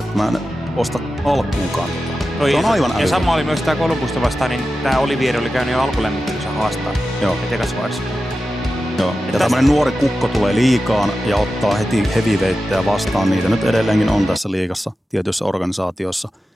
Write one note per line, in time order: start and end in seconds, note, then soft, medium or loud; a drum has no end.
0.00 0.13 A1 medium
0.00 0.15 A2 loud
0.00 0.19 F#4 loud
0.15 0.49 G1 medium
0.15 0.49 G2 medium
0.15 1.15 E4 medium
0.15 snare medium
0.33 snare medium
0.49 0.83 E1 medium
0.49 0.83 E2 medium
0.67 high tom medium
0.83 1.17 D2 medium
0.83 1.17 D3 loud
0.83 1.19 F#4 medium
0.83 mid tom medium
1.18 1.51 G1 medium
1.18 1.51 G2 loud
1.18 2.19 G#4 medium
1.18 floor tom medium
1.22 1.46 A3 medium
1.22 1.47 B3 medium
1.28 1.49 C4 medium
1.28 1.50 D4 medium
1.33 1.51 E4 medium
1.33 1.53 F4 medium
1.33 floor tom medium
1.39 1.54 G4 medium
1.39 1.56 A4 medium
1.45 1.52 B4 medium
1.45 1.59 C5 medium
1.50 1.83 E1 medium
1.50 1.85 E2 medium
1.50 1.86 B2 loud
1.50 1.86 E3 loud
1.50 1.87 G#3 loud
1.50 1.80 B3 medium
1.50 4.23 B3 medium
1.50 1.80 E4 medium
1.50 1.86 E4 loud
1.50 4.23 E4 medium
1.50 1.80 G#4 medium
1.50 4.22 B4 medium
1.50 1.81 B4 medium
1.50 1.60 D5 medium
1.50 4.22 G#5 medium
1.50 kick loud
1.50 crash loud
1.54 1.88 B3 loud
1.54 1.88 G#4 loud
1.86 2.18 E1 medium
1.86 2.19 E2 medium
1.86 2.19 B2 medium
1.86 2.20 E3 medium
1.86 2.20 G#3 medium
1.86 2.95 B3 medium
1.86 2.21 B3 medium
1.86 2.96 E4 medium
1.86 2.20 E4 medium
1.86 2.96 G#4 medium
1.86 2.21 G#4 medium
1.86 2.96 B4 medium
1.86 ride medium
2.20 2.53 E2 medium
2.20 2.51 E2 medium
2.20 2.53 B2 medium
2.20 2.54 E3 medium
2.20 2.55 G#3 medium
2.20 2.55 B3 medium
2.20 2.54 E4 loud
2.20 2.91 G#4 medium
2.20 2.56 G#4 loud
2.20 kick medium
2.20 snare loud
2.20 ride medium
2.54 2.86 E1 medium
2.54 2.87 E2 loud
2.54 2.87 B2 loud
2.54 2.88 E3 loud
2.54 2.89 G#3 loud
2.54 2.89 B3 loud
2.54 2.89 E4 loud
2.54 2.90 G#4 loud
2.54 ride medium
2.87 3.20 E1 medium
2.87 3.21 E2 medium
2.87 3.22 B2 medium
2.87 3.22 E3 medium
2.87 3.23 G#3 medium
2.87 3.24 B3 medium
2.87 3.23 E4 medium
2.87 3.24 G#4 medium
2.87 ride loud
3.21 3.53 A1 medium
3.21 3.56 E2 medium
3.21 3.56 B2 medium
3.21 3.57 E3 medium
3.21 3.57 G#3 medium
3.21 3.58 B3 medium
3.21 3.55 E4 loud
3.21 3.54 F#4 medium
3.21 kick medium
3.21 ride medium
3.25 3.59 G#4 loud
3.55 3.88 B1 medium
3.55 3.90 E2 loud
3.55 3.90 B2 medium
3.55 3.91 E3 loud
3.55 3.91 G#3 loud
3.55 3.91 E4 loud
3.55 3.91 G#4 medium
3.55 snare loud
3.55 ride loud
3.59 3.92 B3 loud
3.59 3.92 G#4 loud
3.88 4.23 E2 medium
3.88 4.23 B2 medium
3.88 4.24 E3 loud
3.88 4.23 E4 medium
3.88 4.95 A4 loud
3.88 snare soft
3.88 ride medium
3.92 4.22 B1 medium
3.92 4.24 G#3 medium
3.92 4.24 B3 medium
3.92 4.24 G#4 loud
4.23 4.55 D2 medium
4.23 4.57 D3 loud
4.23 4.58 F#3 medium
4.23 4.51 A3 medium
4.23 4.58 A3 loud
4.23 6.94 A3 medium
4.23 4.52 D4 medium
4.23 6.93 D4 medium
4.23 4.59 D4 loud
4.23 4.52 F#4 medium
4.23 6.93 F#4 medium
4.23 4.60 F#4 loud
4.23 4.52 A4 medium
4.23 kick loud
4.23 ride loud
4.57 4.89 D2 medium
4.57 4.91 D3 medium
4.57 4.91 F#3 medium
4.57 5.67 A3 medium
4.57 4.92 A3 medium
4.57 5.67 D4 medium
4.57 4.93 D4 medium
4.57 5.67 F#4 medium
4.57 4.94 F#4 medium
4.57 ride medium
4.91 5.23 D2 loud
4.91 5.25 D3 medium
4.91 5.25 F#3 loud
4.91 5.25 A3 medium
4.91 5.27 D4 medium
4.91 5.27 F#4 medium
4.91 5.56 G#4 medium
4.91 kick medium
4.91 snare loud
4.91 ride loud
5.25 5.57 D2 medium
5.25 5.59 D3 medium
5.25 5.59 F#3 medium
5.25 5.59 A3 medium
5.25 5.60 D4 loud
5.25 5.61 F#4 loud
5.25 ride medium
5.59 6.21 D2 medium
5.59 5.93 D3 medium
5.59 5.93 F#3 medium
5.59 5.94 A3 medium
5.59 5.94 D4 loud
5.59 6.25 F#4 medium
5.59 5.95 F#4 loud
5.59 ride loud
5.93 6.26 D3 medium
5.93 6.27 F#3 medium
5.93 6.27 A3 medium
5.93 6.27 D4 medium
5.93 6.29 F#4 loud
5.93 kick medium
5.93 ride medium
6.27 6.59 D2 medium
6.27 6.59 D3 loud
6.27 6.61 F#3 loud
6.27 6.60 A3 loud
6.27 6.61 D4 loud
6.27 6.62 F#4 medium
6.27 6.62 F#4 loud
6.27 snare loud
6.27 ride loud
6.60 6.93 A1 medium
6.60 6.93 D3 medium
6.60 6.94 F#3 medium
6.60 6.94 A3 medium
6.60 6.94 D4 medium
6.60 6.96 F#4 loud
6.60 7.59 B4 loud
6.60 snare soft
6.60 ride medium
6.94 7.26 B1 medium
6.94 7.27 B2 loud
6.94 7.28 F#3 medium
6.94 7.23 B3 medium
6.94 7.29 B3 loud
6.94 9.64 B3 medium
6.94 7.23 D#4 medium
6.94 9.64 D#4 medium
6.94 7.29 D#4 loud
6.94 9.65 F#4 medium
6.94 7.30 F#4 loud
6.94 7.24 F#4 medium
6.94 9.64 B4 medium
6.94 7.24 B4 medium
6.94 kick loud
6.94 crash loud
7.28 7.60 B1 medium
7.28 7.62 B2 medium
7.28 7.63 F#3 medium
7.28 8.38 B3 medium
7.28 7.64 B3 medium
7.28 8.38 D#4 medium
7.28 7.64 D#4 medium
7.28 8.38 F#4 medium
7.28 7.65 F#4 medium
7.28 8.38 B4 medium
7.28 ride medium
7.63 7.95 B2 medium
7.63 7.94 B2 medium
7.63 7.96 F#3 medium
7.63 7.97 B3 medium
7.63 7.97 D#4 loud
7.63 7.98 F#4 loud
7.63 8.34 G#4 medium
7.63 kick medium
7.63 snare loud
7.63 ride medium
7.97 8.28 B1 medium
7.97 8.29 B2 loud
7.97 8.30 F#3 loud
7.97 8.31 B3 loud
7.97 8.32 D#4 loud
7.97 8.32 F#4 loud
7.97 ride medium
8.30 8.62 B1 loud
8.30 8.63 B2 medium
8.30 8.64 F#3 medium
8.30 8.64 B3 medium
8.30 8.64 D#4 medium
8.30 8.98 F#4 medium
8.30 8.65 F#4 loud
8.30 ride loud
8.64 8.95 E2 medium
8.64 8.96 B2 medium
8.64 8.96 F#3 medium
8.64 8.97 B3 medium
8.64 8.98 D#4 medium
8.64 8.98 F#4 loud
8.64 kick medium
8.64 ride medium
8.97 9.30 F#2 medium
8.97 9.30 B2 loud
8.97 9.31 F#3 loud
8.97 9.31 B3 loud
8.97 9.32 D#4 loud
8.97 9.31 F#4 medium
8.97 9.32 F#4 loud
8.97 snare loud
8.97 ride loud
9.31 9.63 F#2 medium
9.31 9.64 B2 medium
9.31 9.64 F#3 medium
9.31 9.65 B3 loud
9.31 9.65 D#4 loud
9.31 9.66 F#4 loud
9.31 9.68 G#4 medium
9.31 ride medium
9.65 9.97 B1 loud
9.65 9.97 B2 loud
9.65 9.98 F#3 medium
9.65 9.99 B3 loud
9.65 9.94 B3 medium
9.65 9.99 D#4 loud
9.65 9.94 D#4 medium
9.65 12.02 D#4 medium
9.65 10.00 F#4 loud
9.65 12.02 F#4 medium
9.65 9.95 F#4 medium
9.65 11.77 B4 loud
9.65 12.03 B4 medium
9.65 9.95 B4 medium
9.65 kick loud
9.65 ride loud
9.98 10.32 B1 medium
9.98 10.31 B2 medium
9.98 10.32 F#3 medium
9.98 10.33 B3 medium
9.98 11.09 B3 medium
9.98 10.34 D#4 medium
9.98 11.10 D#4 medium
9.98 10.34 F#4 medium
9.98 11.10 F#4 medium
9.98 11.10 B4 medium
9.98 ride medium
10.33 10.65 B1 medium
10.33 10.65 B2 medium
10.33 10.66 F#3 medium
10.33 10.66 B3 medium
10.33 10.67 D#4 medium
10.33 10.68 F#4 loud
10.33 kick medium
10.33 snare loud
10.33 ride loud
10.66 11.00 B1 medium
10.66 10.99 B2 medium
10.66 10.99 F#3 medium
10.66 11.00 B3 loud
10.66 11.01 D#4 loud
10.66 11.01 F#4 loud
10.66 ride medium
11.00 11.34 B2 medium
11.00 11.35 F#3 medium
11.00 11.35 B3 medium
11.00 11.35 D#4 medium
11.00 11.36 F#4 loud
11.00 ride loud
11.04 11.63 B1 medium
11.35 11.68 B2 medium
11.35 11.69 F#3 medium
11.35 11.69 B3 medium
11.35 11.70 D#4 medium
11.35 11.70 F#4 medium
11.35 kick medium
11.35 ride medium
11.69 12.01 B1 medium
11.69 12.02 B2 loud
11.69 12.02 F#3 loud
11.69 12.03 B3 loud
11.69 12.03 D#4 loud
11.69 12.03 F#4 loud
11.69 12.02 G#4 medium
11.69 snare loud
11.69 ride loud
12.03 12.35 A1 medium
12.03 12.36 A2 medium
12.03 12.37 E3 medium
12.03 14.38 A3 medium
12.03 12.59 A3 medium
12.03 12.38 A3 loud
12.03 14.38 C#4 medium
12.03 12.59 C#4 medium
12.03 12.39 C#4 loud
12.03 14.38 E4 medium
12.03 12.59 E4 medium
12.03 12.39 E4 loud
12.03 13.09 A4 loud
12.03 12.59 A4 medium
12.03 14.38 C#5 medium
12.03 kick loud
12.03 snare soft
12.03 crash loud
12.37 12.69 A1 medium
12.37 12.70 A2 medium
12.37 12.71 E3 loud
12.37 12.72 A3 loud
12.37 12.73 C#4 loud
12.37 12.73 E4 loud
12.71 13.04 A1 medium
12.71 13.04 A2 medium
12.71 13.05 E3 medium
12.71 13.80 A3 medium
12.71 13.06 A3 medium
12.71 13.81 C#4 medium
12.71 13.07 C#4 medium
12.71 13.81 E4 medium
12.71 13.07 E4 medium
12.71 13.81 A4 medium
12.71 ride medium
13.05 13.38 A2 medium
13.05 13.37 A2 medium
13.05 13.39 E3 medium
13.05 13.40 A3 medium
13.05 13.40 C#4 medium
13.05 13.41 E4 loud
13.05 13.76 C#5 loud
13.05 kick medium
13.05 snare loud
13.05 ride loud
13.39 13.71 A1 medium
13.39 13.72 A2 medium
13.39 13.73 E3 loud
13.39 13.74 A3 loud
13.39 13.74 C#4 loud
13.39 13.74 E4 loud
13.39 ride medium
13.72 14.05 A1 medium
13.72 14.06 A2 medium
13.72 14.07 E3 medium
13.72 14.08 A3 medium
13.72 14.08 C#4 medium
13.72 14.09 E4 medium
13.72 14.38 B4 loud
13.72 ride loud
14.07 14.38 D2 medium
14.07 14.38 A2 medium
14.07 14.38 E3 medium
14.07 14.38 A3 medium
14.07 14.38 C#4 medium
14.07 14.38 E4 medium
14.07 kick medium
14.07 ride medium